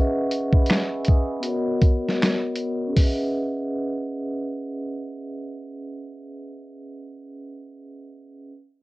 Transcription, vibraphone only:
Already playing: C#4 G#4 B4 D#5 E5 F#5 C#6
0.54 F#5 B5
0.69 G#5 C#6
0.92 B5 E6
1.07 G#5 D#6
1.30 B5
1.40 B3 F#4
1.45 A#4 C#5
1.50 D#5
2.87 C#4 G#4
2.95 B4
3.02 E5 F#5

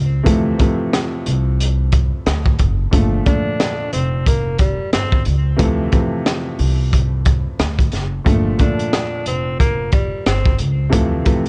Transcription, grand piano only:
0.23 C3 E3 F3 A3
0.58 C3 E3 F3 A3
2.91 A#2 D3 F3 A3
3.25 A#2 D3 F3 A3
5.56 C3 E3 F3 A3
5.91 C3 E3 F3 A3
8.24 A#2 D3 F3 A3
8.58 A#2 D3 F3 A3
10.90 C3 E3 F3 A3
11.25 C3 E3 F3 A3

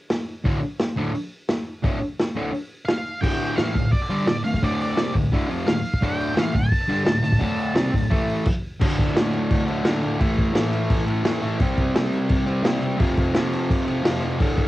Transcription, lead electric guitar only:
2.85 F5
3.21 G5
3.56 F5
3.92 D5
4.28 D5
4.44 F5
4.64 D5
4.82 D5
5.67 F5
6.04 G5
6.39 F5
6.55 A5

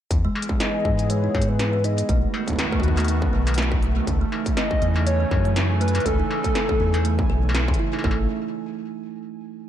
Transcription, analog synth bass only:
0.11 E2
0.85 G#2
1.35 G#2
2.09 B1
2.83 D#2
3.33 B1
4.07 C#2
4.82 E2
5.31 F#2
6.06 C#2
6.80 E2
7.30 B1
8.04 A1

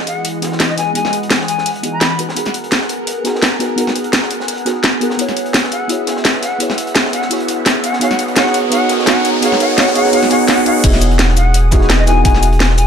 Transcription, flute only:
0.07 F#5
0.69 D#5
0.78 G#5
0.95 G#5
1.48 G#5
1.93 B5
5.72 F#5
6.42 F#5
7.13 F#5
7.84 F#5
8.01 F#5
8.37 F#5
8.72 F#5
9.07 F#5
9.43 F#5
9.60 F#5
9.78 F#5
9.96 F#5
10.13 F#5
10.31 F#5
10.48 F#5
10.66 F#5
11.37 F#5
11.99 D#5
12.07 G#5
12.25 G#5
12.78 G#5

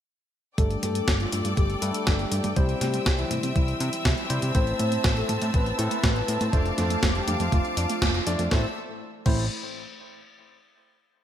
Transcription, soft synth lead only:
0.58 A4
0.83 A4
1.20 F4
1.57 G4
2.57 G4
2.82 G4
3.19 E4
3.56 E4
4.55 C5
4.80 C5
5.17 A4
5.54 B4
6.53 A4
6.78 A4
7.15 G4
7.52 F4
8.52 E4
9.26 E4

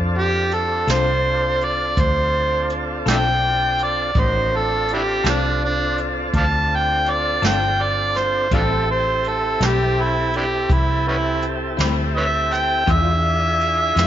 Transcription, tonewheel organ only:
Already playing: C4 D4 F4 A4
4.16 C#4 D#4 F#4 A#4
4.52 C4 D4 F4 A4
8.52 C4 E4 G4 A4
12.87 D4 E4 F4 G#4

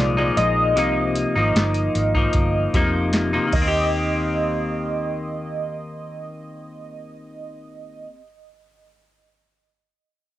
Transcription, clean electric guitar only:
Already playing: A#2 F3 G#3 D#4
0.17 A#2 F3 G#3 D#4
0.76 C3 F3 A#3 D#4
1.35 F3 A#3 D#4
2.15 F3 A#3 D#4
2.74 C3 F3 A#3 D#4
3.33 C3 F3 A#3 D#4
3.47 D#3
3.55 A#3
3.62 C4
3.68 G4

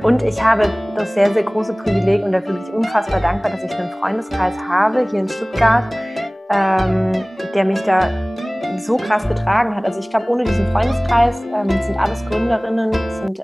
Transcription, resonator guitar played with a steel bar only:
Already playing: C#5
0.38 E5
0.64 D5
0.99 C5
1.25 D5
1.87 F5
2.54 E5
2.83 G5
3.11 F5
3.46 E5
3.71 F5
4.33 G5
5.30 C5
5.57 D5
5.91 E5
6.16 F5
6.53 G5
6.79 E5
7.14 D5
7.39 C#5
7.76 C#5
8.01 D5
8.38 E5
8.63 F5
8.99 D5
10.48 C5
10.83 E5
11.09 F5
11.70 E5
12.05 D5
12.32 C5
12.94 C5

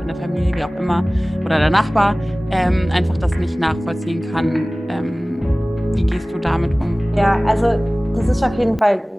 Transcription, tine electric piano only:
Already playing: A3 C#4 D4 F#4 C#5
1.54 A3 C#4 D4
1.60 F#4 C#5
2.59 G#3 B3 D#4
2.64 E4 B4
4.33 G#3 B3 D#4
4.39 E4 B4
5.38 A3 C#4 E4
5.43 G#4 C#5
7.12 A3 C#4 E4
7.18 G#4 C#5
8.17 A3 C#4 E4
8.22 F#4 C#5

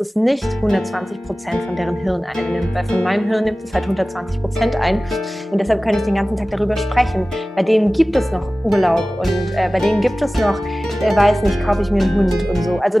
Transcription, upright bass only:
0.42 G1
1.24 D2
1.52 D2
2.07 D2
2.62 G1
3.45 D2
3.73 D2
4.28 G1
4.83 F1
5.66 C2
5.93 C2
6.48 C2
7.04 F1
7.87 C2
8.14 C2
8.42 C2
8.69 A1
8.96 G1
9.24 G1
10.35 D2
10.62 D2
11.17 G1
11.45 F1
12.55 A#1

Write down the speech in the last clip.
es nicht 120 Prozent von deren Hirn einnimmt, weil von meinem Hirn nimmt es halt 120 Prozent ein und deshalb kann ich den ganzen Tag darüber sprechen. Bei denen gibt es noch Urlaub und äh, bei denen gibt es noch, äh, weiß nicht, kaufe ich mir einen Hund und so. Also